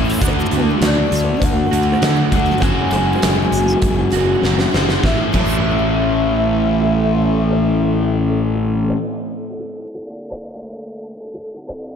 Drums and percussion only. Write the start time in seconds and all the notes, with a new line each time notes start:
0.22 kick, closed hi-hat
0.51 closed hi-hat
0.82 snare, closed hi-hat
1.12 closed hi-hat
1.42 kick, closed hi-hat
1.73 closed hi-hat
2.02 snare, closed hi-hat
2.32 kick, closed hi-hat
2.62 kick, closed hi-hat
2.93 closed hi-hat
3.22 snare, closed hi-hat
3.52 closed hi-hat
3.82 kick, closed hi-hat
4.12 closed hi-hat
4.43 snare
4.59 snare
4.74 snare
4.89 snare
5.03 kick, snare
5.34 kick, crash